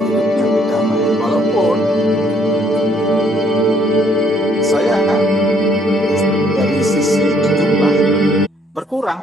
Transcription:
Already playing: G3 A3 D4 E4 A4 D5
3.73 G3
4.61 A#4
4.81 D4

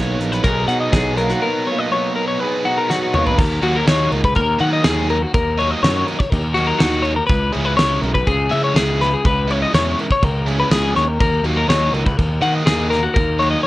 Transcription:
Already playing: B1 B2 F#3 A#3 B3 D#4 C#5
0.19 A#1 A#4, closed hi-hat
0.32 B4, closed hi-hat
0.43 B1 B2 F#3 B3 D#4 G#4 A#4, kick, closed hi-hat
0.67 B2 F#3 B3 D#4 F#5, closed hi-hat
0.80 D#5
0.91 B1 B2 F#3 B3 D#4 G#4, kick, snare, closed hi-hat
1.15 F#3 B3 D#4 A#4, closed hi-hat
1.21 A#3
1.30 F#4, closed hi-hat
1.39 B2 F#3 B3 D#4 A#4
1.45 B2
1.66 F#3 B3 D#4 C#5
1.71 A#3
1.79 D#5
1.90 B2 F#3 B3 D#4 C#5
2.15 A#4
2.27 C#5
2.38 B2 F#3 B3 D#4 B4
2.42 G#4
2.63 F#3 B3 D#4 F#4
2.78 A#4
2.88 B2 F#3 B3 D#4 F#4, snare
3.13 F#3 A#3 B3 D#4 C#5, mid tom
3.27 B4, floor tom
3.38 D#2 A#4, kick, crash
3.62 D#2 D#3 F#3 A#3 D#4 F#4, crash
3.76 A#4
3.86 D#2 D#3 F#3 A#3 D#4 C#5, snare, crash
4.11 C#2 A#4, crash
4.24 B4, kick
4.34 D#2 A#4, kick, crash
4.59 D#3 F#3 A#3 D#4 F#5, crash
4.73 D#5
4.84 D#2 D#3 F#3 A#3 D#4 G#4, snare, crash
5.10 A#4, crash
5.22 F#4
5.34 D#2 A#4, kick, crash
5.57 D#3 F#3 A#3 D#4 C#5, crash
5.71 D#5
5.83 F#2 D#3 F#3 A#3 D#4 C#5, snare, crash
6.07 A#4, crash
6.19 C#5, kick
6.30 D#2 A#4, kick, crash
6.55 D#3 F#3 A#3 D#4 F#4, crash
6.67 A#4
6.79 D#2 D#3 F#3 A#3 D#4 F#4, snare, crash
7.03 C#5, crash
7.16 A#4
7.27 C#2 B4, kick, crash
7.52 C#2 C#3 G#3 C#4 E4 G#4, crash
7.65 B4
7.77 C#2 C#3 G#3 C#4 E4 C#5, snare, crash
8.01 B1 A#4, crash
8.14 B4, kick
8.27 C#2 G#4, kick, crash
8.49 C#3 G#3 C#4 E4 E5, crash
8.64 C#5
8.74 C#2 C#3 G#3 C#4 E4 G#4, snare, crash
9.01 B4, snare, crash
9.14 G#4
9.25 C#2 B4, kick, crash
9.48 C#3 G#3 C#4 E4 C#5, crash
9.63 D#5
9.73 E2 C#3 G#3 C#4 E4 C#5, snare, crash
9.99 A#4, crash
10.11 C#5, kick
10.23 C#2 A#4, kick, crash
10.47 C#3 G#3 C#4 E4 G#4, crash
10.60 B4
10.71 C#2 C#3 G#3 C#4 E4 G#4, snare, crash
10.97 D#2 C#5, snare, crash
11.09 A#4
11.20 D#2 A#4, kick, crash
11.44 D#2 D#3 F#3 A#3 D#4 F#4, crash
11.58 A#4
11.68 D#2 D#3 F#3 A#3 D#4 C#5, snare, crash
11.93 C#2 A#4, crash
12.06 B4, kick
12.17 D#2 A#4, kick, crash
12.41 D#3 F#3 A#3 D#4 F#5, crash
12.55 D#5
12.66 D#2 D#3 F#3 A#3 D#4 G#4, snare, crash
12.91 A#4, snare, crash
13.03 F#4
13.14 D#2 A#4, kick, crash
13.39 D#3 F#3 A#3 D#4 C#5, crash
13.51 D#5
13.63 C#5

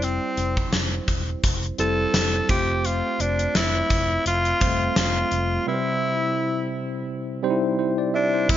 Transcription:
Already playing: F1 G3 C4 E4 C5
0.02 C4, closed hi-hat
0.37 F1, closed hi-hat
0.57 kick
0.73 F1, snare, closed hi-hat
1.08 E1, kick, closed hi-hat
1.44 F1, kick, closed hi-hat
1.63 closed hi-hat
1.78 F1 G3 C4 E4 A4 C5, closed hi-hat
2.14 F1, snare, closed hi-hat
2.49 F1 A3 C4 F4 G4 C5, kick, closed hi-hat
2.85 F4, closed hi-hat
3.20 F1 D4, closed hi-hat
3.39 closed hi-hat
3.55 F1 E4, snare, closed hi-hat
3.90 F1, kick, closed hi-hat
4.26 F1 F4, closed hi-hat
4.45 closed hi-hat
4.60 F1 G3 C4 F4 C5, kick, closed hi-hat
4.67 A3
4.96 F1 F4, snare, closed hi-hat
5.31 F1, closed hi-hat
5.66 C3 G3 C4 E4 B4
5.74 C5
7.43 G3 C4 D#4 C5
7.50 E4
7.79 E4 C5
7.98 D5
8.14 D4 G4 E5
8.34 E4 C5
8.49 F1 F3 A3 C4 E4 C5, kick, crash

